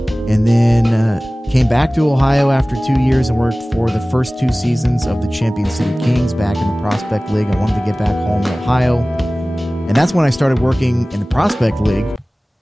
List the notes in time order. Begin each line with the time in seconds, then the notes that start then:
Already playing: C4 F4
0.08 F1 A#3 D#4 G#4 C5, kick, closed hi-hat
0.47 G5, closed hi-hat
0.68 A#1, closed hi-hat
0.84 cross-stick, closed hi-hat
1.20 muted fingered electric bass stroke, closed hi-hat
1.44 G#1, closed hi-hat
1.60 C2 F5, kick, closed hi-hat
1.82 kick
1.99 A#3 D#4 G#4 D5, closed hi-hat
2.12 G5
2.20 A#1, kick, closed hi-hat
2.35 G#5, cross-stick, closed hi-hat
2.60 G#1, kick
2.74 A#3 D#4 G#4 D#5, closed hi-hat
2.95 D2, kick, closed hi-hat
3.12 D#2 A#3 D#4 G#4 C#5 F#5, kick, closed hi-hat
3.51 closed hi-hat
3.71 F2, kick, closed hi-hat
3.87 cross-stick, closed hi-hat
4.23 closed hi-hat
4.28 D#5, muted fingered electric bass stroke
4.49 F#2 F5, kick
4.63 D#3 F#5, closed hi-hat
4.85 kick
5.02 D#2 A#3 D#4 G#4 D#5 G#5, kick, closed hi-hat
5.42 A#5, muted fingered electric bass stroke
5.64 D#2, snare
5.79 D#3 A#3 D#4 G#4 D#5, snare
6.02 snare
6.15 E2 B2 B3 E4 G4 A4 D5, kick, closed hi-hat, low conga
6.39 muted conga, high conga
6.55 A5, closed hi-hat
6.91 G5, snare, clap, closed hi-hat, muted conga, high conga
7.27 closed hi-hat
7.32 muted fingered electric bass stroke
7.53 F#2, kick, low conga
7.67 F#5, kick, closed hi-hat, muted conga
8.06 E2 B3 E4 A4 B4 F#5, kick, closed hi-hat
8.28 high conga
8.42 snare, clap, closed hi-hat
8.65 D2, high conga
8.81 D#2 E5, closed hi-hat, low conga
9.18 E2 B3 E4 A4 E5, kick, closed hi-hat, muted conga, low conga
9.42 muted conga, high conga
9.58 closed hi-hat
9.95 snare, clap, closed hi-hat, muted conga, high conga
10.20 muted conga
10.32 muted fingered electric bass stroke, closed hi-hat
10.57 F#2, kick, low conga
10.71 kick, closed hi-hat, muted conga
10.94 muted conga
11.10 muted fingered electric bass stroke, closed hi-hat
11.30 F#2 B4 G5, kick, high conga
11.46 C#5 A5, snare, clap, closed hi-hat, muted conga
11.67 high conga
11.71 D2 D5 B5
11.85 G1 D3 A#3 C4 F4 G4 A4 D5, kick, closed hi-hat, low conga
11.94 A#4